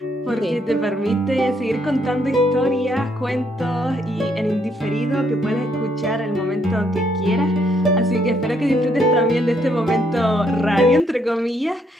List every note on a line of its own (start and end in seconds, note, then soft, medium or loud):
0.00 1.00 D3 medium
0.00 0.28 D4 soft
0.00 1.04 F#4 soft
0.00 0.12 D5 medium
0.28 1.05 A3 soft
0.69 1.05 D4 soft
1.05 2.94 G2 medium
1.38 2.33 G4 medium
1.71 2.66 D3 soft
2.03 2.97 B3 soft
2.34 2.84 B4 medium
2.65 2.97 G4 medium
2.96 4.77 A2 medium
3.29 4.21 G4 medium
3.60 4.51 E3 soft
3.90 4.82 C#4 soft
4.20 4.69 C#5 medium
4.50 4.81 G4 medium
4.80 6.60 D3 medium
5.13 6.05 F#4 medium
5.43 6.34 A3 medium
5.73 6.64 D4 soft
6.03 6.52 D5 medium
6.35 6.65 F#4 medium
6.64 8.38 F#2 medium
6.96 7.85 A4 medium
7.25 8.15 F#3 medium
7.56 8.43 D4 soft
7.85 8.31 D5 medium
8.15 8.43 A4 medium
8.43 9.25 D#3 medium
8.69 8.98 B3 medium
8.99 9.25 B3 medium
8.99 9.26 A4 medium
9.30 10.15 E3 medium
9.57 9.85 D4 medium
9.86 10.13 D4 medium
9.86 10.14 G4 medium
10.16 11.00 F2 medium
10.47 10.76 C#4 medium
10.77 11.00 C#4 medium
10.77 11.00 B4 medium